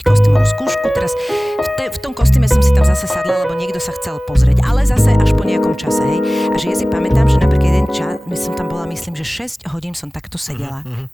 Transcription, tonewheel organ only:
X:1
M:4/4
L:1/16
Q:"Swing 16ths" 1/4=98
K:G#m
V:1 name="Tonewheel organ"
z16 | z16 | [G,B,DA]3 [G,B,DA]2 z [G,B,DA]4- [G,B,DA] [G,B,DA] [G,B,DA]2 [G,B,DA]2 | [G,CFB]3 [G,CFB]2 z [G,CFB]4- [G,CFB] [G,CFB]3 z2 |]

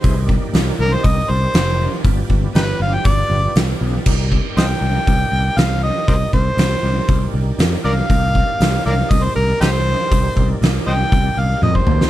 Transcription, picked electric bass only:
X:1
M:4/4
L:1/8
Q:1/4=119
K:Cm
V:1 name="Picked electric bass" clef=bass
C,,2 C,, C,, C,, C,, F,,,2 | G,,, G,,, G,,, G,,, G,,, G,,, C,, =B,,, | C,,2 C,, C,, C,, C,, C,,2 | C,, C,, C,, C,, C,, C,, F,, C,, |
C,,2 C,, C,, C,, C,, C,,2 | C,, C,, C,, C,, C,, C,, F,, E,, |]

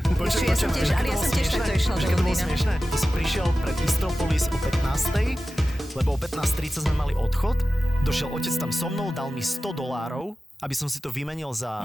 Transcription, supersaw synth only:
X:1
M:4/4
L:1/16
Q:1/4=141
K:C
V:1 name="Supersaw synth"
B E E B E E z E B E E B E E A E | A B, B, B B, B, z B, A B, B, A B, B, G B, | B E E B E E z E B E E B E E A E | z16 |
B16- | B16 |]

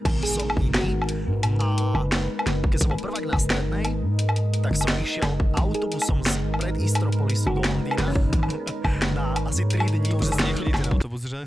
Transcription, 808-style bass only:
X:1
M:4/4
L:1/8
Q:"Swing 16ths" 1/4=174
K:G#m
V:1 name="808-style bass" clef=bass
G,,, z2 F,,,2 G,,,2 G,,- | G,,3 F,,,2 z F,,,2 | G,,, z2 F,,,2 G,,,2 G,,- | G,,3 F,,,2 z F,,,2 |
G,,, z2 F,,,2 G,,,2 G,,- | G,,3 F,,,2 z F,,,2 | G,,, z2 F,,,2 G,,,2 G,,- | G,,3 F,,,2 z F,,,2 |]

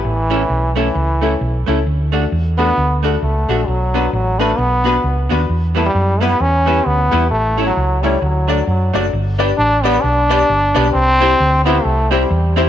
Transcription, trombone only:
X:1
M:4/4
L:1/16
Q:"Swing" 1/4=132
K:D
V:1 name="Trombone"
E,6 E,8 z2 | z6 B,4 z2 A,4 | F,4 F,2 A,2 B,6 z2 | z2 A, G,3 B,2 C4 B,4 |
A,3 F,3 G,2 F,4 F,3 z | z4 D2 B,2 D8 | =C6 B,2 A,2 G,4 z2 |]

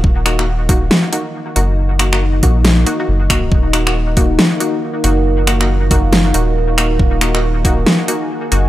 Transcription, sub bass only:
X:1
M:4/4
L:1/8
Q:"Swing 16ths" 1/4=138
K:Ebm
V:1 name="Sub bass" clef=bass
E,,,4 z3 G,,,- | G,,,3 B,,,2 z G,,,2 | E,,,4 z3 G,,,- | G,,,3 G,,,2 E,,,3 |
E,,,4 z3 G,,, |]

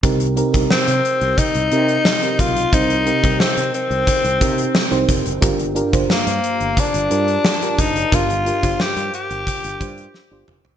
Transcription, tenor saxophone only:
X:1
M:4/4
L:1/8
Q:1/4=89
K:Cm
V:1 name="Tenor saxophone"
z2 C2 E3 F | E2 C C4 z | z2 B,2 D3 E | F2 G G4 z |]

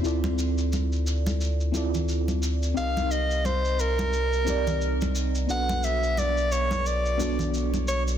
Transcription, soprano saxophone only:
X:1
M:4/4
L:1/8
Q:"Swing 16ths" 1/4=88
K:Clyd
V:1 name="Soprano saxophone"
z8 | =f _e c _B4 z | f e d ^c d2 z c |]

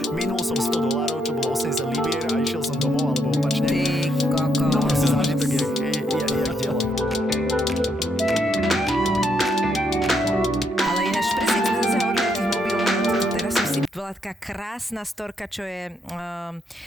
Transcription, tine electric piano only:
X:1
M:4/4
L:1/16
Q:"Swing 16ths" 1/4=173
K:G
V:1 name="Tine electric piano"
[_B,=FGA]6 [B,FGA]8- [B,FGA]2 | [_B,=FGA]6 [B,FGA]8 z2 | [D,A,B,^C]6 [D,A,B,C]8- [D,A,B,C]2 | [D,A,B,^C]6 [D,A,B,C]8- [D,A,B,C]2 |
[CGAB]6 [CGAB]8- [CGAB]2 | [CGAB]6 [CGAB]8- [CGAB]2 | [G,DEF]6 [G,DEF]8- [G,DEF]2 | [G,DEF]6 [G,DEF]8- [G,DEF]2 |
[A,_B,=FG]6 [B,FGA]8- [B,FGA]2 | [_B,=FGA]6 [B,FGA]6- [B,FGA] [D,A,=B,^C]3 |]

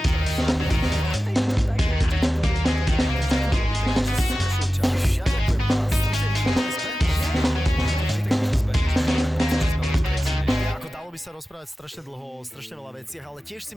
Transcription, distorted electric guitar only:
X:1
M:4/4
L:1/16
Q:"Swing 16ths" 1/4=138
K:D#phr
V:1 name="Distorted electric guitar" clef=bass
D,4 z F, D,3 F, z6 | G, D, z F, z2 A,2 G,2 D,2 A,2 A,2 | G,4 z B, F3 B, z6 | C G, z B, z2 D2 C2 G,2 D2 D2 |
D,4 z F, C3 F, z6 | G, D, z F, z2 A,2 G, z C, z F, z D, z | G,2 z12 z2 |]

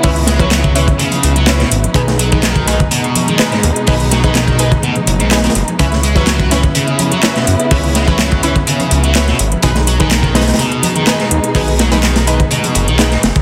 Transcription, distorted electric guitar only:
X:1
M:4/4
L:1/16
Q:1/4=125
K:Bmix
V:1 name="Distorted electric guitar" clef=bass
C, z G, F,3 E, z C,3 F,2 B,, z2 | B,, z F, D,3 D, z B,,3 D,2 G,, z2 | B,, z F, D,3 D, z B,, z2 G,, z D, z2 | C, z G, F,3 E, z C,3 F,2 B,, z2 |
C, z G, F,3 E, z C,3 F,2 B,, z2 | B,, z F, D,3 D, z B,,3 D,2 G,, z2 | B,, z F, D,3 D, z B,,3 D,2 G,, z2 |]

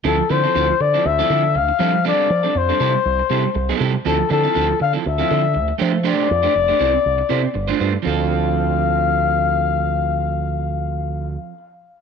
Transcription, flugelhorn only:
X:1
M:4/4
L:1/8
Q:"Swing 16ths" 1/4=120
K:Dm
V:1 name="Flugelhorn"
A c2 d e2 f2 | d2 c4- c z | A A2 f e3 z | d6- d z |
f8- | f8 |]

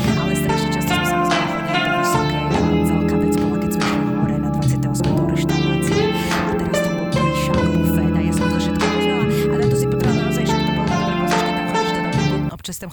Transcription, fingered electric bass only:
X:1
M:6/8
L:1/8
Q:3/8=48
K:Dm
V:1 name="Fingered electric bass" clef=bass
D,,4- D,, D,, | E,,4 D,, C,, | D,,4- D,, D,, | E,,4 D,, C,, |
D,,4- D,, D,, |]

